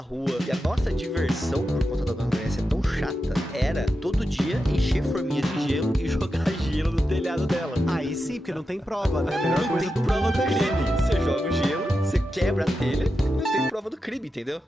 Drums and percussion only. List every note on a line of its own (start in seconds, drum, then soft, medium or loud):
0.26 snare medium
0.39 snare medium
0.53 snare medium
0.65 mid tom loud
0.78 kick loud
0.78 closed hi-hat medium
0.78 muted conga soft
0.91 closed hi-hat soft
1.04 closed hi-hat medium
1.17 closed hi-hat medium
1.29 snare medium
1.29 clap medium
1.29 high conga medium
1.55 closed hi-hat medium
1.55 low conga medium
1.68 closed hi-hat medium
1.81 kick loud
1.81 closed hi-hat medium
1.81 muted conga soft
1.94 closed hi-hat soft
2.07 closed hi-hat medium
2.07 muted conga medium
2.07 low conga medium
2.20 closed hi-hat soft
2.32 snare loud
2.32 clap medium
2.32 high conga medium
2.46 closed hi-hat soft
2.46 high conga medium
2.59 closed hi-hat medium
2.71 kick medium
2.71 closed hi-hat soft
2.84 kick loud
2.84 closed hi-hat loud
2.84 muted conga soft
2.97 closed hi-hat soft
3.10 closed hi-hat medium
3.10 muted conga soft
3.24 closed hi-hat medium
3.36 snare medium
3.36 clap medium
3.36 high conga medium
3.49 closed hi-hat soft
3.62 kick medium
3.62 closed hi-hat medium
3.62 low conga medium
3.75 closed hi-hat medium
3.88 kick loud
3.88 closed hi-hat medium
3.88 muted conga soft
3.88 low conga medium
4.14 kick medium
4.14 closed hi-hat medium
4.14 muted conga soft
4.26 closed hi-hat soft
4.39 snare loud
4.39 clap medium
4.39 high conga medium
4.53 closed hi-hat soft
4.53 high conga medium
4.66 kick medium
4.66 closed hi-hat medium
4.78 kick medium
4.78 closed hi-hat soft
4.91 kick loud
4.91 closed hi-hat loud
4.91 muted conga soft
5.04 closed hi-hat soft
5.17 closed hi-hat medium
5.17 muted conga soft
5.31 closed hi-hat medium
5.43 snare medium
5.43 clap medium
5.43 high conga medium
5.69 closed hi-hat medium
5.69 low conga medium
5.82 closed hi-hat medium
5.95 kick loud
5.95 closed hi-hat medium
5.95 muted conga soft
6.21 closed hi-hat medium
6.21 muted conga medium
6.21 low conga medium
6.34 closed hi-hat soft
6.46 snare loud
6.46 clap medium
6.46 high conga medium
6.59 closed hi-hat soft
6.59 high conga medium
6.73 closed hi-hat medium
6.85 kick medium
6.85 closed hi-hat soft
6.98 kick loud
6.98 closed hi-hat loud
6.98 muted conga soft
7.24 closed hi-hat medium
7.38 closed hi-hat medium
7.50 snare medium
7.50 clap medium
7.50 high conga medium
7.76 closed hi-hat medium
7.76 low conga medium
7.89 closed hi-hat medium
9.05 kick loud
9.05 closed hi-hat loud
9.05 muted conga soft
9.31 closed hi-hat medium
9.31 muted conga soft
9.56 snare loud
9.56 clap medium
9.56 closed hi-hat medium
9.56 high conga medium
9.83 closed hi-hat medium
9.96 closed hi-hat medium
10.09 kick loud
10.09 closed hi-hat medium
10.09 muted conga medium
10.35 closed hi-hat medium
10.35 muted conga medium
10.35 low conga medium
10.60 snare loud
10.60 clap medium
10.60 closed hi-hat medium
10.60 high conga medium
10.73 high conga medium
10.86 closed hi-hat medium
10.99 kick loud
11.12 kick loud
11.12 closed hi-hat loud
11.12 muted conga soft
11.38 closed hi-hat medium
11.63 snare loud
11.63 clap medium
11.63 closed hi-hat loud
11.63 high conga medium
11.90 closed hi-hat medium
11.90 low conga medium
12.15 kick loud
12.15 closed hi-hat medium
12.15 muted conga medium
12.15 low conga medium
12.41 kick medium
12.41 closed hi-hat medium
12.41 muted conga medium
12.67 snare loud
12.67 clap medium
12.67 closed hi-hat medium
12.67 high conga medium
12.80 high conga medium
12.94 closed hi-hat medium
13.06 kick loud
13.06 closed hi-hat soft
13.19 kick loud
13.19 closed hi-hat loud
13.19 muted conga soft
13.45 closed hi-hat medium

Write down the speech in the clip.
rua. E a nossa diversão, por conta da dona Glorinha ser tão chata, era todo dia encher forminhas de gelo e jogar gelo no telhado dela. Aí sim, porque não tem prova, né? A melhor não coisa do prova mundo do é crime. gelo. Você joga o gelo, você quebra a telha e não tem prova do crime, entendeu?